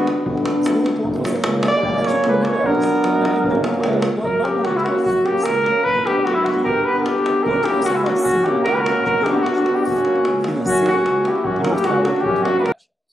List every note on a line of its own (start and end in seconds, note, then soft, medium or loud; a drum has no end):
0.00 0.21 B3 medium
0.00 0.22 D4 medium
0.07 davul high medium
0.26 0.48 G1 medium
0.26 0.89 B3 medium
0.26 0.90 D4 medium
0.26 davul low loud
0.37 davul high soft
0.46 davul high medium
0.66 0.88 D2 medium
0.66 davul high medium
0.76 davul high soft
0.86 davul high medium
0.96 davul high soft
1.04 1.29 F#1 medium
1.04 2.66 A#3 medium
1.04 2.68 C#4 medium
1.04 davul low medium
1.16 davul high soft
1.25 davul high medium
1.36 davul high soft
1.44 1.68 C#2 medium
1.44 davul high medium
1.63 davul high medium
1.68 2.08 D5 loud
1.75 davul high soft
1.83 davul low loud
1.87 2.09 F#1 medium
1.94 davul high soft
2.04 2.26 C#5 loud
2.04 davul high medium
2.15 davul high soft
2.24 2.48 C#2 medium
2.24 davul high medium
2.29 2.44 B4 medium
2.43 2.49 D5 medium
2.43 davul high medium
2.47 2.68 C#5 loud
2.56 davul high soft
2.64 2.87 B1 medium
2.64 3.47 B3 medium
2.64 3.47 D4 loud
2.64 3.66 A#4 medium
2.64 davul low medium
2.75 davul high soft
2.83 davul high medium
2.95 davul high soft
3.04 3.27 F#2 medium
3.04 davul high medium
3.25 davul high medium
3.36 davul high soft
3.44 3.67 F#1 medium
3.44 4.10 A#3 medium
3.44 4.10 C#4 medium
3.44 davul low medium
3.55 davul high soft
3.64 davul high medium
3.74 davul high soft
3.84 4.07 C#2 loud
3.84 davul high medium
3.93 davul high soft
4.02 davul high medium
4.16 davul high soft
4.24 4.36 F#2 medium
4.24 4.46 A#4 medium
4.24 davul low medium
4.44 4.66 A#3 soft
4.44 4.66 C#4 medium
4.44 4.65 G4 medium
4.44 davul high soft
4.64 4.87 C#2 medium
4.64 4.78 F#4 medium
4.64 davul high medium
4.77 4.85 E4 medium
4.77 davul high soft
4.84 5.06 A#3 soft
4.84 5.06 C#4 medium
4.84 5.05 F#4 medium
4.84 davul high medium
5.05 5.17 F#2 medium
5.05 5.27 F#4 medium
5.05 davul low medium
5.25 5.46 A#3 medium
5.25 5.46 C#4 medium
5.25 5.45 G4 medium
5.25 davul high soft
5.43 5.68 C#2 medium
5.43 5.85 A#4 medium
5.43 davul high medium
5.57 davul high soft
5.66 5.86 A#3 soft
5.66 5.86 C#4 medium
5.66 davul high soft
5.84 5.97 B1 medium
5.84 6.07 B4 loud
5.84 davul low medium
6.06 6.26 B3 medium
6.06 6.26 D4 medium
6.06 6.26 G4 medium
6.06 davul high soft
6.24 6.49 F#2 medium
6.24 6.35 F#4 medium
6.24 davul high medium
6.34 6.46 E4 medium
6.34 davul high soft
6.44 6.67 B3 soft
6.44 6.66 D4 medium
6.44 6.63 F#4 medium
6.44 davul high medium
6.63 6.78 G1 medium
6.63 6.85 G4 medium
6.63 6.86 A#4 medium
6.63 davul low medium
6.84 7.06 B3 medium
6.84 6.98 G4 medium
6.84 6.99 B4 medium
6.88 7.07 D4 medium
6.99 7.06 F#4 soft
6.99 7.45 G4 medium
6.99 7.04 A#4 medium
7.05 7.29 G1 medium
7.05 7.46 D4 medium
7.05 davul high medium
7.18 davul high soft
7.26 7.46 B3 soft
7.26 7.47 D4 soft
7.26 davul high medium
7.43 7.57 F#1 medium
7.43 7.66 F#4 medium
7.43 7.66 A#4 medium
7.43 davul low medium
7.64 7.85 A#3 medium
7.64 7.86 C#4 medium
7.64 7.85 E4 medium
7.64 7.84 G4 medium
7.64 davul high medium
7.84 8.08 C#2 medium
7.84 7.97 C#4 medium
7.84 7.97 F#4 medium
7.84 davul high medium
7.95 8.07 C#4 medium
7.95 8.05 E4 medium
7.95 davul high soft
8.03 8.26 A#3 medium
8.03 8.22 D4 medium
8.03 8.22 F#4 medium
8.03 davul high medium
8.08 8.27 C#4 medium
8.22 8.37 F#1 medium
8.22 8.45 C#4 medium
8.22 8.45 F#4 medium
8.22 davul low medium
8.44 8.66 A#3 medium
8.44 8.66 C#4 medium
8.44 8.61 E4 medium
8.44 8.63 G4 medium
8.44 davul high soft
8.62 8.73 F#4 medium
8.62 8.76 A#4 loud
8.62 davul high medium
8.67 8.89 C#2 medium
8.71 8.78 G4 medium
8.71 8.79 B4 medium
8.76 9.02 F#4 medium
8.76 9.05 A#4 medium
8.76 davul high soft
8.86 9.05 A#3 medium
8.86 9.06 C#4 medium
8.86 davul high medium
9.02 9.17 B1 medium
9.02 9.25 F#4 medium
9.02 9.25 A#4 medium
9.06 davul low medium
9.24 9.46 B3 medium
9.24 9.45 D4 medium
9.24 9.31 E4 medium
9.24 9.31 G4 medium
9.24 davul high medium
9.29 9.35 D4 medium
9.29 9.33 F#4 medium
9.29 9.43 G4 medium
9.34 9.46 E4 medium
9.41 9.67 G1 medium
9.41 9.54 D4 medium
9.41 9.54 F#4 medium
9.46 davul high medium
9.54 9.77 D4 medium
9.54 9.76 F#4 medium
9.54 davul high soft
9.64 9.84 B3 soft
9.64 9.85 D4 medium
9.64 davul high soft
9.75 9.87 E4 soft
9.75 9.85 G4 medium
9.83 9.97 F#1 loud
9.83 10.45 C#4 medium
9.83 10.44 F#4 medium
9.83 davul low medium
9.97 davul high soft
10.04 10.24 A#3 soft
10.04 10.25 C#4 medium
10.04 davul high medium
10.16 davul high soft
10.25 10.48 C#2 medium
10.25 davul high medium
10.44 10.64 A#3 soft
10.44 10.65 C#4 medium
10.44 davul high medium
10.56 davul high soft
10.64 10.87 F#2 medium
10.64 10.85 C#4 medium
10.64 10.84 F#4 medium
10.64 davul low medium
10.77 davul high soft
10.86 10.94 A#3 medium
10.86 10.93 C#4 medium
10.86 11.28 C#4 medium
10.86 11.29 F#4 medium
10.86 davul high medium
11.05 11.27 C#2 medium
11.05 davul high medium
11.24 11.32 A#3 soft
11.24 11.33 C#4 medium
11.24 11.47 E4 medium
11.24 11.46 G4 medium
11.24 davul high medium
11.35 davul high soft
11.44 11.67 F#2 medium
11.44 11.58 C#4 medium
11.44 11.58 F#4 medium
11.44 davul low medium
11.56 11.74 F#4 medium
11.56 davul high soft
11.60 11.72 A#3 medium
11.60 11.74 A#4 medium
11.65 11.73 C#4 medium
11.65 davul high medium
11.72 11.88 E4 medium
11.72 11.87 G4 medium
11.84 12.05 C#2 medium
11.84 12.05 C#4 medium
11.84 12.02 F#4 medium
11.84 davul high medium
12.03 12.11 A#3 medium
12.03 12.13 C#4 medium
12.03 12.26 D4 medium
12.03 12.22 F#4 medium
12.03 davul high medium
12.16 davul high soft
12.21 12.45 F#2 medium
12.21 12.47 C#4 medium
12.21 12.44 G4 medium
12.26 davul low medium
12.36 davul high soft
12.43 12.52 A#3 medium
12.43 12.62 D4 medium
12.43 12.59 F#4 medium
12.43 davul high medium
12.47 12.54 C#4 medium
12.59 12.72 C#2 medium
12.59 12.68 G4 medium
12.59 12.72 A#4 medium
12.59 12.62 B4 medium
12.66 12.72 F#4 medium
12.66 davul high medium